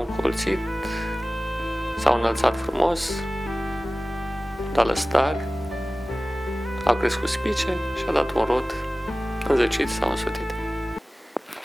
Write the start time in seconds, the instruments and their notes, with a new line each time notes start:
Already playing: grand piano A3 E4
0.08 sub bass A1, grand piano A3, flugelhorn A4
0.48 grand piano E4
0.67 flugelhorn B4
0.83 sub bass A1, grand piano A3
1.23 flugelhorn C5
1.59 grand piano E4
1.96 sub bass C2, grand piano A3
2.35 grand piano E4
2.71 sub bass F1
3.01 flugelhorn B4
3.09 sub bass G1, grand piano G3, flugelhorn A4
3.46 grand piano E4, flugelhorn G4
3.83 sub bass G1, grand piano G3, flugelhorn G4
4.58 sub bass G1, grand piano G3
4.96 sub bass D2, grand piano D4 G5
5.16 grand piano F5
5.34 grand piano G3 E5
5.71 sub bass B1, grand piano D5
6.08 sub bass C2, grand piano C3, flugelhorn A4
6.46 grand piano G3
6.66 flugelhorn B4
6.85 sub bass C2, grand piano G4
7.23 flugelhorn C5
7.58 grand piano E4
7.95 sub bass G1, grand piano G4
8.33 grand piano E4, flugelhorn C5
8.72 sub bass G1
9.07 sub bass A1, grand piano A3, flugelhorn G4
9.46 grand piano E4
9.83 sub bass A1, grand piano A3, flugelhorn A4
10.58 grand piano E4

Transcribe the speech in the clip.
încolțit, s-au înălțat frumos, dat lăstari, au crescut spice și a dat un rod înzecit sau însutit.